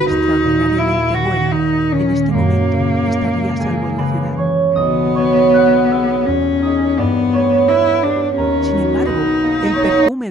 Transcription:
0.00 0.12 G1 soft
0.00 0.12 D4 soft
0.00 3.66 F#4 soft
0.09 2.38 D#2 soft
0.09 0.80 D#4 medium
0.44 1.53 A#2 soft
0.78 4.70 A#3 soft
0.78 1.16 E4 medium
1.14 1.93 D#3 soft
1.14 1.53 F#4 medium
1.51 2.38 A#2 soft
1.51 1.94 D#4 medium
1.92 2.38 D#3 soft
1.92 2.33 C#4 medium
2.33 4.78 F#2 soft
2.33 4.33 A#3 medium
2.75 3.98 C#3 soft
3.18 7.00 G#3 soft
3.59 4.37 E3 soft
3.59 5.91 G#4 soft
3.59 6.99 G#5 medium
3.98 4.78 C#3 soft
3.98 7.69 B4 soft
3.98 7.68 B5 medium
4.37 4.79 E3 soft
4.37 5.15 C#5 soft
4.37 5.02 C#6 medium
4.75 6.29 B1 soft
4.75 6.27 B3 medium
4.75 6.63 D#5 medium
4.75 6.61 D#6 medium
5.14 6.29 F#3 soft
5.14 6.29 C#5 medium
5.14 6.29 C#6 medium
5.54 7.69 B3 soft
5.54 6.29 F#5 medium
5.54 6.29 F#6 medium
5.91 6.63 G#4 soft
5.91 7.01 E5 medium
5.91 7.01 E6 medium
6.25 7.01 E2 soft
6.25 6.99 C#4 medium
6.61 7.01 D#4 soft
6.61 7.01 G#4 soft
6.61 7.00 D#6 medium
6.66 7.01 D#5 medium
6.98 8.40 G2 soft
6.98 7.70 B3 medium
6.98 8.40 D5 medium
6.98 8.39 D6 medium
7.33 8.40 A3 soft
7.33 9.09 C#5 medium
7.33 7.92 C#6 medium
7.68 8.40 B3 soft
7.68 8.04 E4 medium
7.68 8.40 B4 medium
7.68 8.40 B5 medium
8.03 8.35 D4 medium
8.03 8.40 G4 soft
8.36 9.10 D#2 soft
8.36 9.07 C#4 medium
8.36 10.09 A#4 soft
8.36 10.09 A#5 medium
8.73 10.09 D#4 soft
8.73 10.09 F#4 soft
9.06 10.09 B1 soft
9.06 10.09 D#4 medium
9.06 10.09 B4 medium
9.06 10.09 B5 medium
9.42 10.09 A#3 soft
9.74 10.09 B3 soft
9.74 10.09 C#5 medium
9.74 10.09 C#6 medium

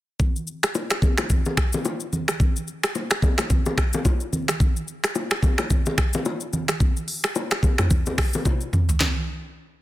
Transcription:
0.20 kick loud
0.20 low conga medium
0.20 shaker medium
0.36 shaker medium
0.47 shaker medium
0.63 finger snap medium
0.63 cross-stick loud
0.63 shaker medium
0.75 high bongo medium
0.75 shaker medium
0.90 finger snap medium
0.90 cross-stick loud
0.90 shaker medium
1.02 kick loud
1.02 low bongo medium
1.02 shaker medium
1.18 finger snap medium
1.18 cross-stick medium
1.18 high bongo medium
1.18 shaker medium
1.30 kick loud
1.30 low conga medium
1.30 shaker medium
1.45 low bongo medium
1.45 shaker medium
1.57 finger snap medium
1.57 kick loud
1.57 cross-stick loud
1.57 shaker medium
1.73 low bongo medium
1.73 shaker loud
1.85 high bongo medium
1.85 shaker medium
2.00 shaker medium
2.13 low conga medium
2.13 shaker medium
2.28 finger snap medium
2.28 cross-stick medium
2.28 shaker medium
2.40 kick loud
2.40 low conga medium
2.40 shaker medium
2.56 shaker medium
2.67 shaker medium
2.83 finger snap medium
2.83 cross-stick loud
2.83 shaker medium
2.95 high bongo medium
2.95 shaker medium
3.10 finger snap medium
3.10 cross-stick loud
3.10 shaker medium
3.22 kick loud
3.22 low bongo medium
3.22 shaker medium
3.38 finger snap medium
3.38 cross-stick medium
3.38 high bongo medium
3.38 shaker medium
3.50 kick loud
3.50 low conga medium
3.50 shaker medium
3.66 low bongo medium
3.66 shaker medium
3.78 finger snap medium
3.78 kick loud
3.78 cross-stick loud
3.78 shaker medium
3.93 low bongo medium
3.93 shaker medium
4.05 kick medium
4.05 high bongo medium
4.05 shaker medium
4.20 shaker soft
4.33 low conga medium
4.33 shaker medium
4.48 finger snap medium
4.48 cross-stick medium
4.48 shaker medium
4.60 kick loud
4.60 low conga medium
4.60 shaker medium
4.76 shaker medium
4.88 shaker medium
5.04 finger snap medium
5.04 cross-stick loud
5.04 shaker medium
5.15 high bongo medium
5.15 shaker medium
5.31 finger snap medium
5.31 cross-stick loud
5.31 shaker medium
5.43 kick medium
5.43 low bongo medium
5.43 shaker medium
5.58 finger snap medium
5.58 cross-stick medium
5.58 high bongo medium
5.58 shaker medium
5.70 kick loud
5.70 low conga medium
5.70 shaker medium
5.86 low bongo medium
5.86 shaker medium
5.98 finger snap medium
5.98 kick loud
5.98 cross-stick loud
5.98 shaker medium
6.13 low bongo medium
6.13 shaker medium
6.25 high bongo medium
6.25 shaker medium
6.40 shaker medium
6.53 low conga medium
6.53 shaker medium
6.68 finger snap medium
6.68 cross-stick medium
6.68 shaker medium
6.80 kick loud
6.80 low conga medium
6.80 shaker medium
6.97 shaker medium
7.08 open hi-hat medium
7.08 shaker medium
7.24 finger snap medium
7.24 cross-stick medium
7.24 shaker medium
7.35 high bongo medium
7.35 shaker medium
7.51 finger snap medium
7.51 cross-stick loud
7.51 shaker medium
7.63 kick loud
7.63 low bongo medium
7.63 shaker medium
7.78 finger snap medium
7.78 cross-stick medium
7.78 mid tom loud
7.78 high bongo medium
7.78 shaker medium
7.90 kick loud
7.90 low conga medium
7.90 shaker medium
8.06 low bongo medium
8.06 shaker medium
8.18 finger snap medium
8.18 kick loud
8.18 cross-stick loud
8.18 open hi-hat medium
8.18 shaker medium
8.33 low bongo medium
8.33 shaker loud
8.45 kick medium
8.45 high tom medium
8.45 high bongo medium
8.45 shaker medium
8.61 shaker medium
8.73 mid tom medium
8.73 low conga medium
8.73 shaker medium
8.89 floor tom medium
8.89 shaker medium
9.01 snare loud
9.01 clap medium
9.01 floor tom loud
9.01 low conga medium

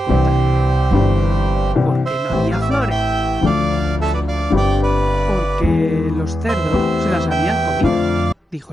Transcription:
0.00 1.72 G4 soft
0.00 1.72 C5 medium
0.07 0.88 C2 medium
0.07 0.88 C3 medium
0.07 0.87 E3 medium
0.07 0.87 C4 medium
0.07 0.88 D4 medium
0.11 0.89 G4 medium
0.91 1.71 G1 medium
0.91 1.71 G2 medium
0.91 1.70 E3 medium
0.91 1.71 C4 soft
0.91 1.72 D4 medium
0.95 1.73 G4 medium
1.75 1.99 C2 medium
1.75 1.99 C3 medium
1.75 1.99 E3 medium
1.75 1.99 C4 medium
1.75 1.99 D4 medium
1.75 1.99 G4 medium
2.05 2.48 C5 medium
2.05 2.48 E5 medium
2.29 3.36 A1 medium
2.29 3.37 A1 medium
2.29 3.37 A2 medium
2.29 3.36 E3 soft
2.29 3.36 A3 soft
2.29 3.37 C4 soft
2.34 3.38 G4 medium
2.51 2.60 F5 medium
2.61 2.69 E5 medium
2.71 2.79 D5 medium
2.81 2.88 E5 medium
2.91 3.40 E5 medium
2.91 3.46 G5 medium
3.41 4.47 D2 medium
3.41 4.47 D3 medium
3.41 4.46 F3 soft
3.41 4.47 A3 soft
3.41 4.48 D4 soft
3.41 4.48 A4 soft
3.46 3.95 D5 medium
3.46 3.95 F5 medium
4.01 4.12 A4 medium
4.01 4.12 E5 medium
4.14 4.19 B4 medium
4.14 4.20 D5 medium
4.28 4.52 D5 medium
4.28 4.52 F5 medium
4.50 5.57 G1 medium
4.50 5.57 G2 medium
4.50 5.56 D3 medium
4.50 5.57 G3 soft
4.50 5.57 C4 soft
4.55 5.58 G4 medium
4.55 4.80 D5 medium
4.55 4.81 G5 medium
4.83 5.60 B4 medium
4.83 5.60 D5 medium
5.61 6.67 E2 medium
5.61 6.67 E3 medium
5.61 6.67 G#3 soft
5.61 6.68 B3 soft
5.61 6.68 G#4 medium
6.48 7.26 C5 medium
6.48 7.25 E5 medium
6.71 7.77 E2 medium
6.71 7.77 E3 medium
6.71 7.76 A3 medium
6.71 7.77 C4 soft
6.71 7.78 G4 medium
7.31 7.81 E5 medium
7.31 7.80 G5 medium
7.81 8.33 F2 medium
7.81 8.33 D3 soft
7.81 8.33 F3 medium
7.81 8.33 A3 medium
7.81 8.33 C4 soft
7.81 8.33 F5 medium
7.85 8.33 F4 medium
7.85 8.33 D5 medium

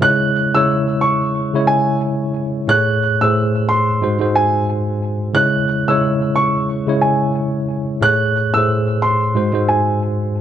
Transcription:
0.00 0.34 C#3 medium
0.00 0.34 G#3 medium
0.00 0.34 E4 medium
0.00 0.35 C#5 medium
0.00 0.51 F#6 loud
0.54 1.19 C#3 medium
0.54 1.19 G#3 medium
0.54 1.19 E4 medium
0.54 1.20 C#5 medium
0.54 0.99 E6 medium
1.01 1.64 C#6 medium
1.54 2.28 C#3 medium
1.54 2.29 G#3 medium
1.54 2.29 E4 medium
1.54 2.29 C#5 medium
1.67 1.98 G#5 medium
2.67 3.00 A2 medium
2.67 3.01 A3 medium
2.67 3.01 G#4 medium
2.67 3.02 C#5 medium
2.67 3.18 F#6 loud
3.21 3.86 A2 medium
3.21 3.86 A3 medium
3.21 3.87 G#4 medium
3.21 3.87 C5 medium
3.21 3.66 E6 medium
3.69 4.31 C6 medium
4.01 4.17 G#2 medium
4.01 4.17 G#3 medium
4.01 4.18 F#4 medium
4.01 4.18 C5 medium
4.19 4.94 G#2 medium
4.19 4.95 G#3 medium
4.19 4.95 F#4 medium
4.19 4.95 C5 medium
4.36 4.65 G#5 medium
5.33 5.67 C#3 medium
5.33 5.67 G#3 medium
5.33 5.68 E4 medium
5.33 5.68 C#5 medium
5.33 5.84 F#6 medium
5.88 6.52 C#3 medium
5.88 6.52 G#3 medium
5.88 6.53 E4 medium
5.88 6.53 C#5 medium
5.88 6.33 E6 medium
6.36 6.98 C#6 medium
6.87 7.62 C#3 medium
6.87 7.62 G#3 medium
6.87 7.62 E4 medium
6.87 7.63 C#5 medium
7.01 7.32 G#5 medium
8.01 8.34 A2 medium
8.01 8.34 A3 medium
8.01 8.35 G#4 medium
8.01 8.35 C#5 medium
8.01 8.52 F#6 loud
8.54 9.19 A2 medium
8.54 9.19 A3 medium
8.54 9.20 G#4 medium
8.54 9.20 C5 medium
8.54 8.99 E6 medium
9.02 9.65 C6 medium
9.35 9.50 G#2 medium
9.35 9.51 G#3 medium
9.35 9.51 F#4 medium
9.35 9.51 C5 medium
9.52 10.28 G#2 medium
9.52 10.28 G#3 medium
9.52 10.28 F#4 medium
9.52 10.29 C5 medium
9.68 9.99 G#5 medium

